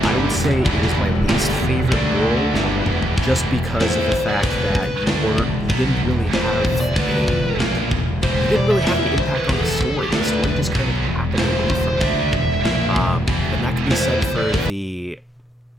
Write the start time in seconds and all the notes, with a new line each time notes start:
Already playing: G3 E4 F#5
0.03 G1 G2 D3 G3, snare, crash
0.34 E1 E2 B2
0.65 E1 E2 B2 E3, kick, crash
0.82 snare
0.97 E1 E2 B2
1.28 G1 G2 D3 G3, snare, crash
1.59 E1 E2 B2
1.91 D2 D3 A3 D4 A4 E5, kick, crash
2.53 G1 G2 D3 E3 G3 B3 F#4, snare
2.85 E1 E2 B2 E3, mid tom
3.02 floor tom
3.16 E1 E2 B2 E3, kick, open hi-hat
3.48 E1 E2 B2
3.79 E2 E3 B3 E4 C5, snare, open hi-hat
4.11 C5, muted overdriven electric guitar stroke, muted distorted electric guitar stroke, muted fingered electric bass stroke, kick
4.28 D5
4.43 E1 E2 B2 E3 B4, kick, open hi-hat
4.75 muted overdriven electric guitar stroke, muted distorted electric guitar stroke, kick
5.06 D2 D3 A3 D4, snare, open hi-hat
5.38 E1 E2 B2, kick
5.69 B1 B2 F#3 B3, kick, open hi-hat
6.02 E1 E2 B2
6.32 E1 E2 B2 E3 C5, snare, open hi-hat
6.64 E1 E2 B2 C5, kick
6.80 D5
6.96 D2 D3 A3 D4 B4, kick, open hi-hat
7.27 E1 E2 B2, kick
7.59 A#1 A#2 F3 A#3, snare, open hi-hat
7.90 E1 E2 B2, kick
8.22 E1 E2 B2 E3 C5, kick, open hi-hat
8.54 E1 E2 B2 D5
8.71 E5
8.85 E2 E3 B3 E4 E5, snare, open hi-hat
9.17 C5, muted overdriven electric guitar stroke, muted fingered electric bass stroke, muted distorted electric guitar stroke, kick
9.36 B4
9.48 E1 E2 B2 E3, kick, open hi-hat
9.52 A4
9.80 muted overdriven electric guitar stroke, muted fingered electric bass stroke, muted distorted electric guitar stroke, kick
10.00 G4
10.11 D2 D3 A3 D4 B4, snare, open hi-hat
10.43 E1 E2 B2, kick
10.74 B1 B2 F#3 B3, kick, open hi-hat
11.06 E1 E2 B2
11.37 E1 E2 B2 E3 C5, snare, open hi-hat
11.70 E1 E2 B2 C5, kick
12.00 D2 D3 A3 D4 E5, kick, open hi-hat
12.33 E1 E2 B2, kick
12.64 A#1 A#2 F3 A#3, snare, open hi-hat
12.96 E1 E2 B2, kick
13.27 E1 E2 B2 E3, kick, open hi-hat
13.59 E1 E2 B2
13.90 E2 E3 B3 E4 C5, snare, open hi-hat
14.20 C5, muted distorted electric guitar stroke, muted overdriven electric guitar stroke, muted fingered electric bass stroke, kick
14.37 D5
14.52 E1 E2 B2 E3 B4, kick, open hi-hat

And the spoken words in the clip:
I would say it was my least favorite world just because of the fact that you weren't you didn't really have a you didn't really have an impact on the story. The story just kind of happened away from you. Um, and that could be said for the